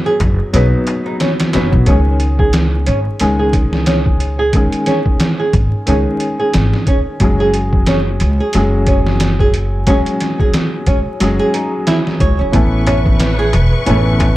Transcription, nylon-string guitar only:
0.06 G#4
0.53 C#4
1.06 D#4
1.20 C#4
1.54 C#4
1.87 C#4
2.39 G#4
2.86 C#4
3.39 G#4
3.86 C#4
4.39 G#4
4.87 C#4
5.39 G#4
5.88 C#4
6.39 G#4
6.87 C#4
7.40 G#4
7.88 C#4
8.40 G#4
8.87 C#4
9.40 G#4
9.88 C#4
10.40 G#4
10.87 C#4
11.39 G#4
11.54 D#4
11.87 E4
12.20 C#5
12.39 C#4
12.87 C#4
13.39 G#4
13.86 C#4

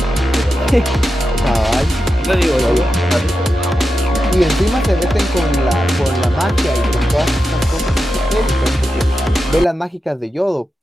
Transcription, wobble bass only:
Already playing: F1
0.51 C2
1.03 F#1
2.07 A#1
2.25 A#1
2.59 A#1
3.29 F2
3.81 C2
4.15 G#1
4.85 A#1
5.02 A#1
5.37 A#1
6.06 F2
6.58 C2
7.62 F1
7.79 F1
8.14 F1
8.83 C2
9.35 F#1

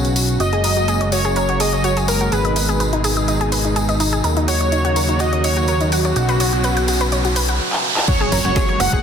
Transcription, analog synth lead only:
0.40 D#5
1.12 C#5
1.37 C#5
1.60 D#5
1.84 C#5
2.08 A#4
2.32 B4
4.48 C#5
5.20 D#5
5.44 C#5
5.68 C#5
5.92 F#4
8.08 C#5
8.32 C#5
8.80 F#5

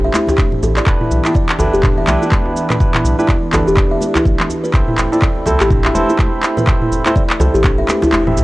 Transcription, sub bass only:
0.38 E1
0.62 A1
0.87 E1
1.11 B1
1.59 G1
1.74 E1
2.08 B1
3.04 B1
3.53 G1
3.67 E1
4.25 A1
4.74 A1
4.98 E1
5.46 C2
5.61 A1
5.95 E1
6.91 E1
7.40 C2
7.54 A1
8.13 E1
8.36 C2

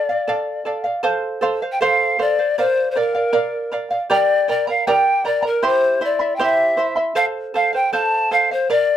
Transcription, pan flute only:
Already playing: D5
1.72 G5
1.81 F5
2.22 D5
2.59 C5
2.91 C5
3.00 A#4
4.14 D5
4.51 D5
4.70 F5
4.87 G5
5.26 D5
5.47 A#4
5.66 C5
6.05 D5
6.36 G5
6.42 E5
7.16 F5
7.56 F5
7.75 G5
7.94 A5
8.33 F5
8.53 C5
8.71 D5

